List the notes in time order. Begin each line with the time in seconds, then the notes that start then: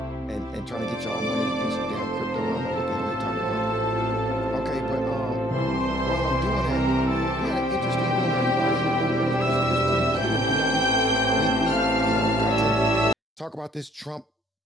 Already playing: C2 C3 A3 E4 G4 C5
0.28 E4 G4 C5
0.70 F1 F2 F3 A3 C4 A4 C5 D5 A5 D6
0.92 C4 C5
1.14 A3 A4
1.34 C4 C5
1.54 A3 A4
1.75 C4 C5
1.94 A3 A4 C5 C6
2.16 C4 C5
2.34 A3 A4 A#4 A#5
2.55 C4 C5
2.74 A3 A4 A5
2.94 C4 C5
3.13 A1 A2 F3 A3 F4
3.33 C4 A4
3.53 A3 F4
3.72 C4 A4
3.92 A3 F4
4.12 C4 A4
4.31 A3 F4
4.50 C4 A4
4.71 A3 F4
4.91 C4 A4
5.10 A3 F4
5.29 C4 A4
5.51 C2 C3 E3 G3 C4 E4 C5 C6
5.70 C4 G4
5.90 G3 E4
6.10 C4 G4
6.31 G3 E4 G5
6.50 C4 G4
6.70 G3 E4 A#4 A#5
6.88 C4 G4
7.06 G3 E4 A4 A5
7.25 C4 G4
7.44 G3 E4 G4 G5
7.63 C4 G4
7.80 E1 E2 G3 E4 G4
7.98 C4 E4
8.16 E4 G4
8.35 C4 E4
8.54 E4 G4
8.74 C4 E4
8.96 E4 G4
9.19 C4 E4
9.39 E4 G4 E5 E6
9.60 C4 E4
9.79 E4 G4
9.99 C4 E4
10.15 A1 A2 E3 A3 C4 A4 C5 G5 A5 G6
10.20 A3
10.36 C4 G4
10.55 A3 A4
10.74 C4 G4
10.92 A3 A4
11.12 C4 G4
11.33 A3 A4
11.52 C4 G4
11.70 A3 A4 F5 F6
11.90 C4 G4
12.10 A3 A4
12.29 C4 G4
12.47 G3 C#4 E4 G4 C#5 E5 E6
12.66 C#4 A4
12.85 E4 G4
13.02 C#4 A4